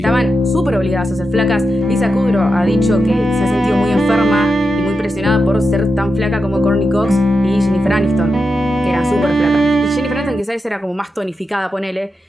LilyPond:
<<
  \new Staff \with { instrumentName = "Tine electric piano" } { \time 6/8 \key c \major \tempo 4. = 46 <g c' e' c''>4 r8 <g c' e' c''>4 r8 | <g d' e' b'>4 r8 <g d' e' b'>4 r8 | <g c' e' c''>4 r8 <g c' e' c''>4 r8 | <a d' f' d''>4 r8 <a d' f' d''>4 r8 | }
  \new Staff \with { instrumentName = "Tine electric piano" } { \clef bass \time 6/8 \key c \major <c, c>2. | <b,, b,>2. | <c, c>2. | <d, d>2. | }
  \new Staff \with { instrumentName = "Cello" } { \time 6/8 \key c \major r2 g4 | a8 b4 d'4 r8 | r2 g4 | a8 b4 d'4 r8 | }
>>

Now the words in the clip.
estaban súper obligadas a ser flacas. Lisa Kudrow ha dicho que se ha sentido muy enferma y muy presionada por ser tan flaca como Courtney Cox y Jennifer Aniston, que eran súper flacas. Jennifer Aniston quizás era como más tonificada, ponele,